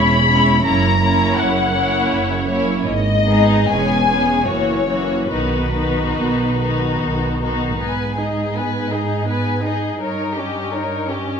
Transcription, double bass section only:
Already playing: E1
0.65 F#1
1.38 F#1
2.12 F#1
2.87 G#1
3.69 E1
4.48 F#1
5.31 B1
6.19 B1
7.00 B1

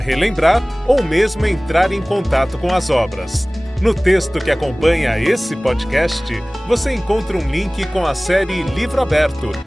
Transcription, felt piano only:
Already playing: E3 A3 C#4 F#4
1.35 D3 A3
1.42 C#4 D#4
1.51 E4
3.98 A4 D5
4.21 G#4 C#5
4.40 E4 A4
4.64 C#4 F#4
4.78 E3 A3
4.85 C#4 G#5
8.64 E3 B3
8.70 C#4 G#4

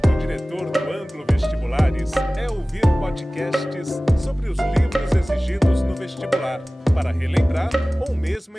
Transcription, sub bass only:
0.04 D#1
1.29 A1
2.14 G1
2.49 C#1
2.84 D1
4.08 D1
4.23 G1
4.93 F1
5.28 B1
5.62 C2
6.87 E2
7.72 D2
8.08 D2

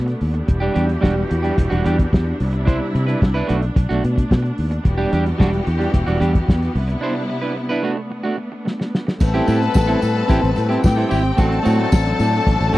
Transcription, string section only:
Already playing: A3 B3 D4
0.49 E3 F#4 G4
2.40 C3 G3 E4
3.50 A3
4.85 E3 B3 F#4 G4
6.76 C3 G3 E4
7.84 A3
9.20 G3 A3 C4
11.38 F#3 D4

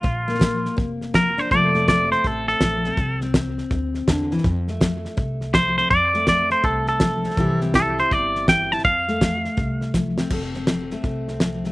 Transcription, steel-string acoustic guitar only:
0.03 A#2
0.28 A#3
0.39 F3
0.77 F2
1.14 F3
1.38 D4
1.51 F2 F3 A3 C4 A4
1.75 A3
1.88 F3
2.25 C3
2.62 F3
2.86 C4
2.98 C3
3.22 C4
3.36 E3
3.72 G2
4.09 D3
4.32 E3
4.45 F2
4.69 A3
4.81 F3
5.17 C3
5.54 F3
5.79 C4
5.91 F2
6.15 A3
6.27 F3
6.64 C3
7.01 F3
7.25 C4
7.37 C3 E3 C4 E4 G4
7.62 C4
7.75 E3
8.12 G2
8.49 E3
8.73 E4
8.85 F2
9.09 A3
9.21 F3
9.57 C3
9.94 F3
10.19 C4
10.31 F2 A4
10.56 C4
10.68 F3
10.92 A3
11.05 C3
11.30 C4
11.41 F3
11.66 A3

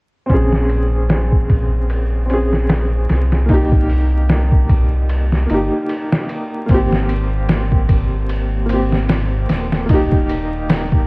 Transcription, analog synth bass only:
0.30 A#1
1.50 A#1
3.10 C2
4.70 C2
5.50 G1
6.69 G#1
7.89 G#1
9.50 D#1

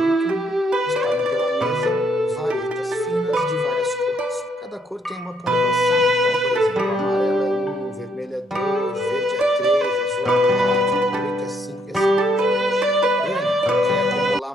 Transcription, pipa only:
Already playing: E4
0.13 D4
0.29 G4
0.72 B4
0.96 D5
1.04 D5
1.12 D5
1.19 D5
1.26 D5
1.32 D5
1.39 D5
1.48 D5
1.62 B4
1.83 A4
2.50 G4
2.71 G4
2.92 A4
3.33 B4
4.19 D5
5.47 B4
6.34 B4
6.56 A4
6.80 G4
8.55 G4
9.41 D5
9.64 D5
9.84 B4
10.29 B4
10.36 B4
10.44 B4
10.52 B4
10.59 B4
10.68 B4
10.74 B4
10.81 B4
10.88 B4
10.96 B4
11.02 B4
11.14 A4
11.97 G4
12.18 A4
12.39 B4
12.82 D5
13.03 B4
13.63 D5
13.69 B4

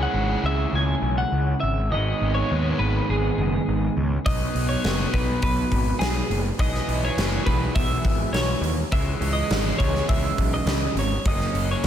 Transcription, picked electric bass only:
0.14 G#1
0.43 C#2
0.73 C#2
1.02 B1
1.32 C#2
1.63 G#1
1.91 G#1
2.21 G#1
2.51 D#2
2.79 G#1
3.09 G#1
3.38 F#1
3.68 G#1
3.97 C#2
4.26 B1
4.55 B1
4.84 F#1
5.14 B1
5.42 B1
5.71 G#1
6.00 B1
6.30 F#1
6.59 B1
6.88 B1
7.17 F#1
7.47 B1
7.76 B1
8.05 G#1
8.32 B1
8.61 D#2
8.92 C#2
9.20 C#2
9.50 G#1
9.80 C#2
10.09 C#2
10.38 B1
10.66 C#2
10.95 G#1
11.26 F#1
11.53 F#1

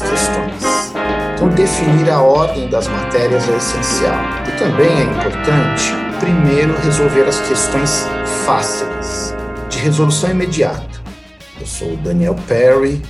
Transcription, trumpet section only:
0.02 F4 C5 D#5 G#5
0.64 G#4 D#5 F5 C6
0.95 F4 C5 D#5 G#5
1.42 D4 A4 C5 F#5
2.84 A#3 F4 G4 C5
3.31 G3 C#4 F4 A#4
3.45 A#3 F4 G4 C5
4.38 A#3 E4 G4 D5
4.70 A#3 E4 G4 C5
5.17 D4 G4 A#4 F5
5.31 D4 G4 A#4 E5
6.10 D#4 G#4 C5 F5

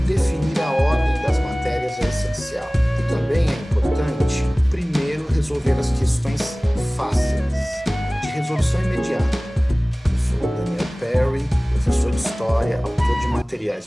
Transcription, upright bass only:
Already playing: B1
0.17 C#2
0.91 B1
1.28 C#2
2.01 G#1
2.74 A#1
3.34 A#1
3.84 C#2
4.20 B1
4.57 C#2
5.29 C#2
5.67 B1
6.02 A#1
6.76 B1
7.12 C#2
7.86 G#1
8.59 A#1
9.69 A#1
10.05 B1
10.42 A1
11.14 B1
11.52 B1
11.87 C#2
12.61 B1
12.98 C#2

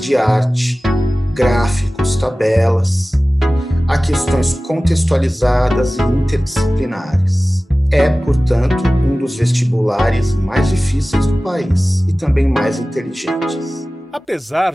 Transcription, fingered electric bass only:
0.28 B2
0.85 F#1
1.42 F#1
1.99 F#1
2.56 F#2
3.13 C#2
3.70 E1
4.27 E1
4.85 E2
5.42 G#1
5.99 F#1
6.56 F#1
7.13 F#2
7.70 C#2
8.28 B1
8.85 B1
9.42 B2
9.99 F#1
10.56 F#1
11.13 F#1
11.70 F#2
12.28 C#2

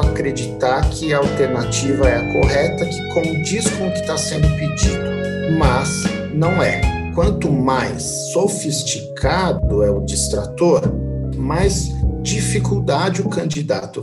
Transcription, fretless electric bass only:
0.04 G#1
1.25 G1
1.64 A1
2.04 G1
2.44 F#1
4.84 F#1
6.45 G#1
6.84 E2
7.24 D#2
8.05 muted fretless electric bass stroke
9.24 D2
9.64 C#2
10.45 muted fretless electric bass stroke
10.85 C2
11.63 C2
12.04 B1
12.84 muted fretless electric bass stroke

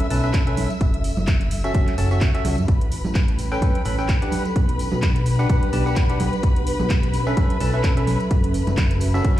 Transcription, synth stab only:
0.10 C#4 A4 B4 A5
0.24 C#4 A4 B4 E5
0.47 C#4 A4 B4 E5
1.64 C#4 F#4 A4 E5
1.75 C#4 F#4 A4 E5
1.98 C#4 F#4 A4 A5
2.11 C#4 F#4 A4 E5
2.35 C#4 F#4 A4 E5
3.52 C#4 A4 B4 G5
3.62 C#4 A4 B4
3.85 C#4 A4 B4 B5
3.99 C#4 A4 B4 G5
4.22 D4 G4 B4 F#5
5.39 D4 G4 B4 F#5
5.50 D4 G4 B4 F#5
5.73 D4 G4 B4 A5
5.86 D4 G4 B4 F#5
6.10 D4 G4 B4 F#5
7.27 C#4 A4 B4 E5
7.37 C#4 A4 B4 E5
7.60 C#4 A4 B4 A5
7.74 C#4 A4 B4 E5
7.97 C#4 A4 B4 E5
9.14 C#4 F#4 A4 E5
9.25 F#4

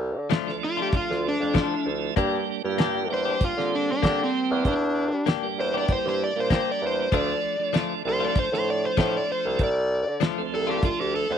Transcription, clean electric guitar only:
0.30 F3 A3 D4 F4
0.77 A3 D4 F4
1.54 F3 A3 D4 F4
2.16 A#3 D4 G4
2.78 A#3 D4 G4
3.25 D4 G4
4.02 A#3 D4 G4
5.26 A#3 D4 G4
5.74 D4 G4
6.50 A#3 D4 G4
7.12 F3 A3 D4 F4
7.73 F3 A3 D4 F4
8.20 A3 D4 F4
8.97 F3 A3 D4 F4
10.20 F3 A3 D4 F4
10.67 A3 D4 F4

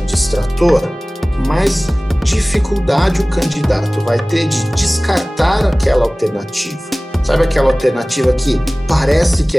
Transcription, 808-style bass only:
Already playing: F1
0.13 F1
1.23 F1
1.89 G#1
2.10 F1
2.22 G#1
2.32 F1
2.54 G#1
2.88 D#3
2.98 G#1
3.64 G#2
4.73 D#2
5.39 G#1
5.61 G#1
5.73 G#1
5.83 F1
7.14 F1
8.24 F1
8.89 G#1
9.11 F1
9.23 G#1
9.33 F1

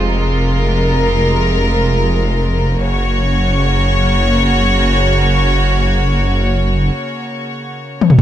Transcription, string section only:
Already playing: C3 G#3 F4
0.04 A#4
2.79 C#3 A#3 F#4 C#5

